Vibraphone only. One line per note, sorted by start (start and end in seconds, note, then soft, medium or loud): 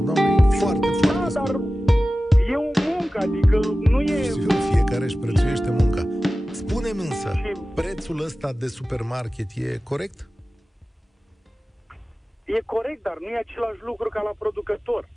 0.00 0.56 G3 medium
0.00 0.57 A#3 medium
0.00 0.58 C4 medium
0.00 0.59 D4 medium
0.00 0.35 F4 medium
0.00 1.90 A4 loud
0.56 1.80 G3 medium
0.56 1.81 A#3 soft
0.56 1.81 C4 medium
0.56 1.81 D4 medium
0.56 1.82 A#4 medium
3.16 3.81 F3 medium
3.16 3.81 A3 medium
3.16 3.81 D4 medium
3.16 3.82 D#4 medium
3.16 3.82 G4 medium
4.05 4.98 F3 medium
4.05 4.98 A3 medium
4.05 4.99 D4 medium
4.05 4.99 D#4 medium
4.05 5.00 G4 medium
5.34 6.27 G3 medium
5.34 6.28 A#3 medium
5.34 6.28 C4 medium
5.34 6.28 D4 medium
5.34 6.29 A4 loud
6.65 7.29 G3 medium
6.65 7.29 A#3 medium
6.65 7.30 C4 medium
6.65 7.30 D4 medium
6.65 7.31 A4 medium
7.53 8.76 G3 medium
7.53 8.77 A#3 medium
7.53 8.77 C4 medium
7.53 8.78 D4 medium
7.53 8.78 C5 medium
10.12 10.57 G3 medium
10.12 10.57 D4 medium
10.12 10.57 D#4 medium
10.12 10.58 F4 medium
10.12 10.58 A4 medium
11.01 11.93 G3 medium
11.01 11.94 C4 medium
11.01 11.94 D4 medium
11.01 11.10 A4 medium
11.10 11.98 A#4 medium